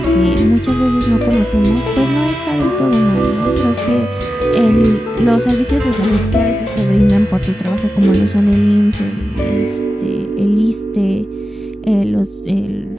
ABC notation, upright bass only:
X:1
M:4/4
L:1/8
Q:"Swing" 1/4=187
K:G
V:1 name="Upright bass" clef=bass
B,,,2 F,,,2 E,,,2 ^G,,,2 | A,,,2 B,,,2 C,,2 E,,2 | D,,2 C,,2 (3E,, D,, C,, F,,2 | G,,2 (3E,, D,, B,,, F,,2 D,,2 |
B,,,2 A,,,2 G,,,2 F,,,2 | A,,,2 C,,2 (3G,, E,, C,, A,,2 | D,,2 F,,2 G,,2 A,,2 | G,,,8- |
G,,,8 |]